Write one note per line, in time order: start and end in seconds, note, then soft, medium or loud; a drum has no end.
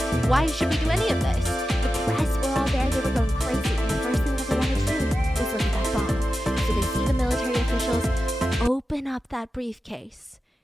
0.00 0.20 C4 medium
0.00 0.20 E4 medium
0.00 0.20 A4 medium
0.00 4.15 D5 medium
0.00 0.20 E5 loud
0.00 4.15 D6 medium
0.12 0.19 E2 medium
0.12 shaker soft
0.23 0.32 F2 loud
0.23 0.46 C4 loud
0.23 0.46 F4 medium
0.23 0.46 A4 medium
0.23 0.46 E5 loud
0.23 kick loud
0.23 closed hi-hat medium
0.23 shaker soft
0.36 closed hi-hat medium
0.36 shaker soft
0.48 open hi-hat loud
0.48 shaker medium
0.61 0.76 F2 loud
0.61 0.74 C4 loud
0.61 0.74 F4 medium
0.61 0.74 A4 medium
0.61 0.74 E5 loud
0.61 shaker soft
0.72 kick loud
0.72 clap loud
0.72 closed hi-hat medium
0.72 shaker soft
0.85 1.00 A2 loud
0.85 closed hi-hat medium
0.85 shaker soft
0.97 1.43 C4 medium
0.97 1.43 F4 medium
0.97 1.43 A4 medium
0.97 1.43 E5 medium
0.97 open hi-hat loud
0.97 shaker medium
1.09 1.51 F2 medium
1.09 closed hi-hat soft
1.09 shaker soft
1.21 kick loud
1.21 closed hi-hat medium
1.21 shaker soft
1.34 closed hi-hat medium
1.34 shaker soft
1.45 1.60 C4 medium
1.45 1.60 F4 medium
1.45 1.60 A4 medium
1.45 1.60 F5 medium
1.45 open hi-hat loud
1.45 shaker medium
1.59 shaker soft
1.69 1.81 C4 medium
1.69 1.81 F4 medium
1.69 1.81 A4 medium
1.69 1.81 G5 medium
1.69 kick loud
1.69 clap loud
1.69 closed hi-hat medium
1.69 shaker soft
1.83 1.92 C4 medium
1.83 1.92 F4 medium
1.83 1.92 A4 medium
1.83 1.92 F5 loud
1.83 closed hi-hat medium
1.83 shaker soft
1.94 2.15 C4 medium
1.94 2.15 F4 medium
1.94 2.15 A4 medium
1.94 2.15 F5 loud
1.94 open hi-hat loud
1.94 shaker medium
2.07 2.14 A2 medium
2.07 shaker soft
2.18 2.27 C2 loud
2.18 2.41 C4 loud
2.18 2.41 E4 medium
2.18 2.41 A4 medium
2.18 2.41 D5 loud
2.18 kick loud
2.18 closed hi-hat medium
2.18 shaker soft
2.31 closed hi-hat soft
2.31 shaker soft
2.43 open hi-hat loud
2.43 shaker medium
2.56 2.71 C2 loud
2.56 2.69 C4 loud
2.56 2.69 E4 medium
2.56 2.69 A4 medium
2.56 2.69 D5 loud
2.56 closed hi-hat soft
2.56 shaker soft
2.67 kick loud
2.67 clap loud
2.67 closed hi-hat medium
2.67 shaker soft
2.80 2.95 E2 medium
2.80 closed hi-hat soft
2.80 shaker soft
2.92 3.38 C4 medium
2.92 3.38 E4 medium
2.92 3.38 A4 medium
2.92 3.38 D5 medium
2.92 open hi-hat loud
2.92 shaker medium
3.04 3.46 C2 medium
3.04 closed hi-hat soft
3.04 shaker soft
3.16 kick loud
3.16 closed hi-hat medium
3.16 shaker soft
3.29 closed hi-hat medium
3.29 shaker soft
3.40 3.55 C4 medium
3.40 3.55 E4 medium
3.40 3.55 A4 medium
3.40 3.55 E5 medium
3.40 open hi-hat loud
3.40 shaker medium
3.53 3.61 C2 medium
3.53 shaker soft
3.65 3.76 C4 medium
3.65 3.76 E4 medium
3.65 3.76 A4 medium
3.65 3.76 G5 medium
3.65 kick loud
3.65 clap loud
3.65 closed hi-hat medium
3.65 shaker soft
3.78 3.88 C4 medium
3.78 3.88 E4 medium
3.78 3.88 A4 medium
3.78 3.88 E5 loud
3.78 closed hi-hat soft
3.78 shaker soft
3.89 3.97 G1 medium
3.89 4.10 C4 medium
3.89 4.10 E4 medium
3.89 4.10 A4 medium
3.89 4.10 E5 loud
3.89 open hi-hat loud
3.89 shaker medium
4.03 shaker soft
4.14 4.22 D2 loud
4.14 4.36 C4 loud
4.14 4.36 G4 medium
4.14 4.36 A4 medium
4.14 8.68 C5 medium
4.14 4.36 D5 loud
4.14 8.68 C6 medium
4.14 kick loud
4.14 closed hi-hat medium
4.14 shaker soft
4.26 closed hi-hat soft
4.26 shaker soft
4.38 open hi-hat loud
4.38 shaker medium
4.51 4.66 D2 loud
4.51 4.64 C4 loud
4.51 4.64 G4 medium
4.51 4.64 A4 medium
4.51 4.64 D5 loud
4.51 closed hi-hat soft
4.51 shaker soft
4.62 kick loud
4.62 clap loud
4.62 closed hi-hat medium
4.62 shaker soft
4.75 4.90 G2 medium
4.75 closed hi-hat soft
4.75 shaker soft
4.87 5.33 C4 medium
4.87 5.33 G4 medium
4.87 5.33 A4 medium
4.87 5.33 D5 medium
4.87 4.97 E5 medium
4.87 open hi-hat loud
4.87 shaker medium
5.00 5.41 D2 medium
5.00 closed hi-hat soft
5.00 shaker soft
5.11 5.31 G5 medium
5.11 kick loud
5.11 closed hi-hat medium
5.11 shaker soft
5.24 closed hi-hat soft
5.24 shaker soft
5.36 5.50 C4 medium
5.36 5.50 G4 medium
5.36 5.50 A4 medium
5.36 5.50 E5 medium
5.36 open hi-hat loud
5.36 shaker medium
5.49 shaker soft
5.60 5.71 C4 medium
5.60 5.71 G4 medium
5.60 5.71 A4 medium
5.60 5.71 F5 medium
5.60 kick loud
5.60 clap loud
5.60 closed hi-hat medium
5.60 shaker soft
5.73 5.83 C4 medium
5.73 5.83 G4 medium
5.73 5.83 A4 medium
5.73 5.83 E5 medium
5.73 closed hi-hat medium
5.73 shaker soft
5.84 6.05 C4 medium
5.84 6.05 E4 medium
5.84 6.05 A4 medium
5.84 6.05 E5 loud
5.84 open hi-hat loud
5.84 shaker medium
5.97 6.05 C2 medium
5.97 shaker soft
6.09 6.17 C2 loud
6.09 6.31 C4 loud
6.09 6.31 E4 medium
6.09 6.31 A4 medium
6.09 6.31 D5 loud
6.09 kick loud
6.09 closed hi-hat medium
6.09 shaker soft
6.22 closed hi-hat medium
6.22 shaker soft
6.33 open hi-hat loud
6.33 shaker medium
6.46 6.61 C2 loud
6.46 6.59 C4 medium
6.46 6.59 E4 medium
6.46 6.59 A4 medium
6.46 6.59 D5 loud
6.46 7.14 C6 medium
6.46 closed hi-hat soft
6.46 shaker soft
6.57 kick loud
6.57 clap loud
6.57 closed hi-hat medium
6.57 shaker soft
6.70 6.85 E2 loud
6.70 closed hi-hat medium
6.70 shaker soft
6.82 7.28 C4 medium
6.82 7.28 E4 medium
6.82 7.28 A4 medium
6.82 7.28 D5 medium
6.82 open hi-hat loud
6.82 shaker medium
6.95 7.36 C2 medium
6.95 closed hi-hat soft
6.95 shaker soft
7.06 kick loud
7.06 closed hi-hat medium
7.06 shaker soft
7.19 closed hi-hat medium
7.19 shaker soft
7.31 7.45 C4 medium
7.31 7.45 E4 medium
7.31 7.45 A4 medium
7.31 7.45 E5 medium
7.31 open hi-hat loud
7.31 shaker medium
7.44 shaker soft
7.55 7.66 C4 medium
7.55 7.66 E4 medium
7.55 7.66 A4 medium
7.55 7.66 G5 medium
7.55 kick loud
7.55 clap loud
7.55 closed hi-hat medium
7.55 shaker soft
7.68 7.78 C4 medium
7.68 7.78 E4 medium
7.68 7.78 A4 medium
7.68 7.78 E5 medium
7.68 closed hi-hat medium
7.68 shaker soft
7.79 8.00 C4 medium
7.79 8.00 E4 medium
7.79 8.00 A4 medium
7.79 8.00 E5 loud
7.79 open hi-hat loud
7.79 shaker medium
7.92 8.00 E2 medium
7.92 shaker soft
8.04 8.12 F2 loud
8.04 8.26 C4 loud
8.04 8.26 F4 medium
8.04 8.26 A4 medium
8.04 8.26 E5 loud
8.04 kick loud
8.04 closed hi-hat medium
8.04 shaker soft
8.17 closed hi-hat medium
8.17 shaker soft
8.28 open hi-hat loud
8.28 shaker medium
8.41 8.56 F2 loud
8.41 8.54 C4 loud
8.41 8.54 F4 medium
8.41 8.54 A4 medium
8.41 8.54 E5 loud
8.41 closed hi-hat soft
8.41 shaker soft
8.52 kick loud
8.52 clap loud
8.52 closed hi-hat medium
8.52 shaker soft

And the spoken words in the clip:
Mm-hmm. Why should we do any of this? The press were all there. They were going crazy. And the first thing that they wanted to do was look at that bomb. So they see the military officials open up that briefcase.